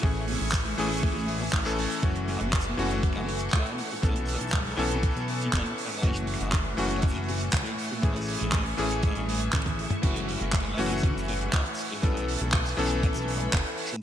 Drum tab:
CC |----------------|----------------|----------------|----------------|
HH |--o--oo---o---o-|xxoxx-oxx-oxxxo-|xxoxxooxxxoxxxo-|xxoxx-oxx-oxxxo-|
CP |----x-------x---|----x-------x---|----x-------x---|----x-------x---|
T1 |----------------|----------------|----------------|----------------|
T2 |----------------|----------------|----------------|----------------|
BD |o---o---o---o---|o---o---o---o---|o---o---o---o---|o---o---o---o---|

CC |----------------|x---------------|----------------|
HH |xxoxxooxxxoxxxox|xxoxx-oxx-oxxxo-|xxoxxooxxxoxxxo-|
CP |----x-------x---|----x-------x---|----x-------x---|
T1 |------------oo--|----------------|----------------|
T2 |---------------o|----------------|----------------|
BD |o---o---o---oo--|o---o---o---o---|o---o---o---o---|